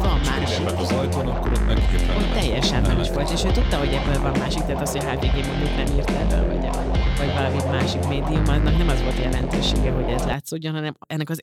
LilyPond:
<<
  \new Staff \with { instrumentName = "Distorted electric guitar" } { \time 4/4 \key f \minor \tempo 4 = 139 <c' f' c''>4 <c' f' c''>8 r2 r8 | <c' f' c''>4 <c' f' c''>8 r2 r8 | <c' f' c''>4 <c' f' c''>8 r2 r8 | <c' f' c''>4 <c' f' c''>8 r2 r8 |
<c' f' c''>4 r2. | <c' f' c''>4 <c' f' c''>8 r2 r8 | }
  \new Staff \with { instrumentName = "Analog synth pad" } { \time 4/4 \key f \minor << { f'1~ | f'1~ | f'1 | bes'1~ |
bes'1~ | bes'1 | } \\ { <f c'>1~ | <f c'>1~ | <f c'>1~ | <f c'>1~ |
<f c'>1~ | <f c'>1 | } >> }
  \new Staff \with { instrumentName = "Detuned saw bass" } { \clef bass \time 4/4 \key f \minor r16 c,8 r2 r8 aes,,8. | r16 f,,4. r8 aes,,8 r4 r16 | r16 c,8 r8 f,,8 r2 r16 | r16 f,,4. r8 aes,,8 r4 r16 |
r16 c,8 r2 r8 aes,,8. | r16 f,,4. r8 aes,,8 r4 r16 | }
  \new Staff \with { instrumentName = "Wobble bass" } { \clef bass \time 4/4 \key f \minor aes,,16 r8 f,4. f,8 f,,8 r8. | f,,16 r4. f,,8 r8 f,,4 aes,,16~ | aes,,16 r8 g,,8 r8 c,8 f,,8 c,4 c,16 | f,,16 r4. f,,8 r8 f,,4 aes,,16~ |
aes,,16 r8 f,4. f,8 f,,8 r8. | f,,16 r4. f,,8 r8 f,,4 aes,,16 | }
  \new DrumStaff \with { instrumentName = "Drums" } \drummode { \time 4/4 bd8 hh8 hh16 sn16 hh8 sn8 hh8 r8 hh8 | bd8 hh8 hh8 <hh bd>8 sn8 hh8 r8 hh8 | bd8 hh8 hh16 sn16 hh8 sn8 hh8 r8 hh8 | bd8 hh8 hh8 <hh bd>8 sn8 hh8 r8 hh8 |
bd8 hh8 hh16 sn16 hh8 sn8 hh8 r8 hh8 | bd8 hh8 hh8 <hh bd>8 sn8 hh8 r8 hh8 | }
>>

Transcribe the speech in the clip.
van csak másik. kilépett az ajtón, akkor ott meg hirtelen ott nem teljesen ez volt, más volt, és ő tudta, hogy ebből van másik, tehát az, hogy a HVG mondjuk nem írt erről, vagy, a, vagy valami másik médium, aznak nem az volt jelentősége, hogy ez látszódjon, hanem ennek az